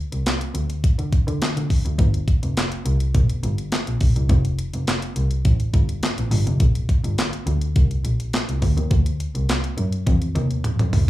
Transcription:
0.12 double bass C2, closed hi-hat
0.26 snare, clap, closed hi-hat
0.41 closed hi-hat
0.54 double bass D2, closed hi-hat
0.70 closed hi-hat
0.84 kick, closed hi-hat
0.99 double bass D3, closed hi-hat
1.13 kick, closed hi-hat
1.28 double bass D3, closed hi-hat
1.42 snare, clap, closed hi-hat
1.57 double bass D3, closed hi-hat
1.70 kick, open hi-hat
1.85 double bass D2, closed hi-hat
1.99 double bass G1, kick, closed hi-hat
2.14 closed hi-hat
2.28 kick, closed hi-hat
2.43 double bass F1, closed hi-hat
2.57 snare, clap, closed hi-hat
2.72 closed hi-hat
2.86 double bass C2, closed hi-hat
3.00 closed hi-hat
3.15 double bass A#1, kick, closed hi-hat
3.30 closed hi-hat
3.43 double bass G1, closed hi-hat
3.58 closed hi-hat
3.72 snare, clap, closed hi-hat
3.87 double bass A#1, closed hi-hat
4.01 double bass A#1, kick, open hi-hat
4.16 double bass C2, closed hi-hat
4.29 double bass F1, kick, closed hi-hat
4.45 closed hi-hat
4.59 closed hi-hat
4.74 double bass F1, closed hi-hat
4.87 snare, clap, closed hi-hat
5.02 closed hi-hat
5.16 double bass C2, closed hi-hat
5.31 closed hi-hat
5.45 double bass A1, kick, closed hi-hat
5.60 closed hi-hat
5.74 double bass G1, kick, closed hi-hat
5.89 closed hi-hat
6.03 snare, clap, closed hi-hat
6.18 double bass A1, closed hi-hat
6.31 double bass G1, open hi-hat
6.47 double bass F1, closed hi-hat
6.60 double bass A#1, kick, closed hi-hat
6.75 closed hi-hat
6.89 kick, closed hi-hat
7.04 double bass G1, closed hi-hat
7.18 snare, clap, closed hi-hat
7.33 closed hi-hat
7.47 double bass D2, closed hi-hat
7.61 closed hi-hat
7.76 double bass C2, kick, closed hi-hat
7.91 closed hi-hat
8.04 double bass A#1, closed hi-hat
8.20 closed hi-hat
8.33 snare, clap, closed hi-hat
8.49 double bass C2, closed hi-hat
8.62 double bass D2, kick, open hi-hat
8.77 double bass D#2, closed hi-hat
8.91 double bass D2, kick, closed hi-hat
9.06 closed hi-hat
9.20 closed hi-hat
9.35 double bass C2, closed hi-hat
9.49 snare, clap, closed hi-hat
9.64 closed hi-hat
9.78 double bass F#2, closed hi-hat
9.92 closed hi-hat
10.07 double bass F2, kick, closed hi-hat, high tom
10.22 closed hi-hat
10.35 double bass D#2, closed hi-hat, mid tom
10.51 closed hi-hat
10.64 closed hi-hat, mid tom
10.79 double bass F2, closed hi-hat, mid tom
10.93 double bass C2, floor tom, open hi-hat

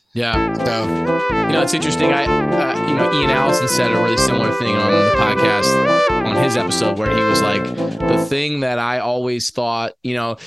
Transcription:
0.32 tuba A1, clarinet E4, cornet A4, kick
0.47 clarinet E4, cornet G4
0.58 euphonium E3, trombone C4, clarinet E4, cornet G4, snare
0.80 tuba E2, clarinet E4, cornet A4, snare
0.94 snare
1.05 euphonium E3, trombone C4, clarinet G4, cornet B4, snare
1.18 snare
1.30 tuba A1, clarinet E4, cornet A4, kick
1.43 clarinet E4, cornet G4
1.54 euphonium E3, trombone C4, clarinet D4, cornet F4, snare
1.77 tuba E2, clarinet E4, snare
1.82 cornet A4
1.91 snare
2.01 euphonium E3, trombone C4, snare
2.16 snare
2.26 tuba D2, clarinet F4, cornet A4, kick
2.40 clarinet E4, cornet G4
2.45 clarinet E4, cornet G4
2.50 euphonium F3, trombone D4, clarinet E4, snare
2.73 tuba A1, clarinet F4, cornet A4, snare
2.87 snare
2.97 euphonium F3, trombone D4, clarinet G4, cornet B4, snare
3.12 snare
3.20 tuba D2, clarinet F4, cornet A4, kick
3.33 clarinet G4, cornet B4, snare
3.45 euphonium F3, trombone D4, clarinet A4, cornet C5, snare
3.60 snare
3.69 tuba B1, clarinet F4, cornet B4, snare
3.83 snare
3.94 euphonium F3, trombone D4, snare
4.07 snare
4.17 tuba C2, clarinet G4, cornet C5, kick
4.29 clarinet G4, cornet B4
4.39 euphonium E3, trombone C4, clarinet G4, cornet B4, snare
4.63 tuba G2, clarinet G4, cornet C5, snare
4.79 snare
4.86 trombone C4, clarinet B4, cornet D5
4.91 euphonium E3
5.01 snare
5.10 tuba C2, clarinet G4, kick
5.15 cornet C5
5.22 clarinet G4
5.27 cornet B4
5.34 clarinet G4, cornet B4, snare
5.39 euphonium E3, trombone C4
5.59 tuba C2, clarinet G4, cornet C5, snare
5.75 snare
5.83 euphonium E3, clarinet B4, cornet D5
5.88 trombone C4
5.98 snare
6.07 tuba B1, clarinet F4, cornet A4, kick
6.19 clarinet E4, cornet G4
6.31 clarinet E4, cornet G4, snare
6.35 euphonium F3, trombone D4
6.56 tuba F2, clarinet F4, cornet A4, snare
6.69 clarinet E4, cornet G4, snare
6.82 euphonium F3, trombone D4, snare
6.95 snare
7.04 tuba A1, clarinet A4, cornet C5, kick
7.20 snare
7.29 tuba C2, euphonium E3, trombone C4, snare
7.43 snare
7.52 tuba B1, snare
7.66 snare
7.76 tuba A1, euphonium E3, trombone C4, snare
7.90 snare
7.99 tuba A1, euphonium E3, trombone C4, clarinet E4, cornet A4, kick

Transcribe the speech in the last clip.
Yeah. So You know, it's interesting. I, uh, you know, Ian Allison said a really similar thing on the podcast on his episode where he was like the thing that I always thought, you know,